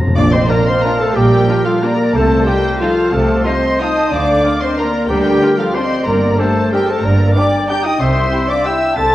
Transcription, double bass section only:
0, 0, Header, 1, 2, 480
1, 0, Start_track
1, 0, Key_signature, -2, "major"
1, 0, Tempo, 330579
1, 237, Time_signature, 3, 2, 24, 8
1, 5522, Tempo, 322581
1, 13468, End_track
2, 0, Start_track
2, 0, Title_t, "Double bass section"
2, 0, Program_c, 0, 48
2, 240, Note_on_c, 0, 34, 91
2, 639, Note_off_c, 0, 34, 0
2, 1683, Note_on_c, 0, 34, 78
2, 2072, Note_off_c, 0, 34, 0
2, 3114, Note_on_c, 0, 36, 90
2, 3500, Note_off_c, 0, 36, 0
2, 4553, Note_on_c, 0, 36, 86
2, 4940, Note_off_c, 0, 36, 0
2, 6003, Note_on_c, 0, 38, 88
2, 6395, Note_off_c, 0, 38, 0
2, 7444, Note_on_c, 0, 38, 92
2, 7836, Note_off_c, 0, 38, 0
2, 8892, Note_on_c, 0, 31, 90
2, 9287, Note_off_c, 0, 31, 0
2, 10346, Note_on_c, 0, 31, 80
2, 10737, Note_off_c, 0, 31, 0
2, 11778, Note_on_c, 0, 36, 87
2, 12165, Note_off_c, 0, 36, 0
2, 13218, Note_on_c, 0, 36, 80
2, 13468, Note_off_c, 0, 36, 0
2, 13468, End_track
0, 0, End_of_file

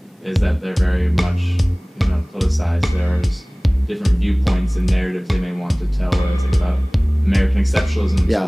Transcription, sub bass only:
0, 0, Header, 1, 2, 480
1, 0, Start_track
1, 0, Key_signature, -1, "minor"
1, 0, Tempo, 823045
1, 210, Time_signature, 4, 2, 24, 8
1, 4901, End_track
2, 0, Start_track
2, 0, Title_t, "Sub bass"
2, 0, Program_c, 0, 38
2, 212, Note_on_c, 0, 38, 102
2, 323, Note_off_c, 0, 38, 0
2, 452, Note_on_c, 0, 36, 98
2, 563, Note_off_c, 0, 36, 0
2, 580, Note_on_c, 0, 38, 88
2, 679, Note_off_c, 0, 38, 0
2, 690, Note_on_c, 0, 41, 88
2, 1014, Note_off_c, 0, 41, 0
2, 1174, Note_on_c, 0, 38, 89
2, 1283, Note_off_c, 0, 38, 0
2, 1407, Note_on_c, 0, 38, 96
2, 1520, Note_off_c, 0, 38, 0
2, 1541, Note_on_c, 0, 40, 82
2, 1639, Note_off_c, 0, 40, 0
2, 1652, Note_on_c, 0, 38, 93
2, 1863, Note_off_c, 0, 38, 0
2, 2131, Note_on_c, 0, 36, 103
2, 2241, Note_off_c, 0, 36, 0
2, 2370, Note_on_c, 0, 34, 97
2, 2481, Note_off_c, 0, 34, 0
2, 2497, Note_on_c, 0, 36, 96
2, 2597, Note_off_c, 0, 36, 0
2, 2608, Note_on_c, 0, 33, 86
2, 2932, Note_off_c, 0, 33, 0
2, 3328, Note_on_c, 0, 31, 90
2, 3540, Note_off_c, 0, 31, 0
2, 3572, Note_on_c, 0, 36, 78
2, 3996, Note_off_c, 0, 36, 0
2, 4051, Note_on_c, 0, 38, 103
2, 4262, Note_off_c, 0, 38, 0
2, 4291, Note_on_c, 0, 36, 101
2, 4503, Note_off_c, 0, 36, 0
2, 4530, Note_on_c, 0, 38, 93
2, 4854, Note_off_c, 0, 38, 0
2, 4901, End_track
0, 0, End_of_file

